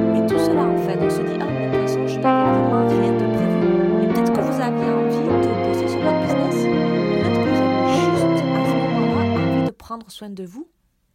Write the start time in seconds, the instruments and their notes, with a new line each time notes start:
Already playing: nylon-string guitar A2 F3 C4 E4, trombone A3, string section C4 E4 D5, grand piano D4 C5 E5
0.30 trombone E3, nylon-string guitar A3 D#4 G4
0.51 nylon-string guitar F3, trombone F3, string section A3 G4 D#5, grand piano D#4 G4 A4
0.57 grand piano F5
0.79 trombone D#3
1.01 nylon-string guitar A3 D#4 G4
1.48 nylon-string guitar C3
1.72 nylon-string guitar A3 D#4 G4
2.24 trombone C4
2.41 nylon-string guitar A#2 G3 D4, string section G3 D5, grand piano D4 G4
2.45 nylon-string guitar F4, grand piano F5 A#5
2.71 trombone A#3
2.91 nylon-string guitar G3 D4 F4
3.18 trombone A3
3.38 nylon-string guitar F3
3.61 nylon-string guitar G3 D4 F4, trombone G3
3.89 trombone A3
4.09 nylon-string guitar A#3 C#4 F#4, trombone A#3
4.32 nylon-string guitar D#3, string section F#3 D#4 C#5, grand piano C#4 F#4 A#4
4.37 trombone C4, grand piano D#5
4.61 trombone A#3
4.81 nylon-string guitar A#3 C#4 F#4
5.27 nylon-string guitar G#2 F#3 C4 F4, string section A#3 F4 G#4 C6, grand piano C4 G#4
5.32 grand piano A#4 F5
5.53 nylon-string guitar F#3 C4 F4
6.01 nylon-string guitar F3 C4 D#4, trombone D#4
6.24 nylon-string guitar C#3, string section C4 D#5, grand piano F4
6.28 trombone C#4, grand piano C5 D#5
6.52 trombone A#3
6.72 nylon-string guitar F3 C4 D#4
7.00 trombone G#3
7.21 nylon-string guitar G#2, trombone A#3
7.44 nylon-string guitar F3 C4 D#4, trombone C4
7.91 nylon-string guitar E3 A#3
7.96 trombone F4
8.13 nylon-string guitar C3, string section A#3 A#4 E5, grand piano A#4 C5 C#5
8.19 trombone E4, grand piano E5
8.43 trombone C4
8.64 nylon-string guitar E3 A#3 C#4
8.90 trombone A#3
9.12 nylon-string guitar G2
9.35 nylon-string guitar E3 A#3, trombone C4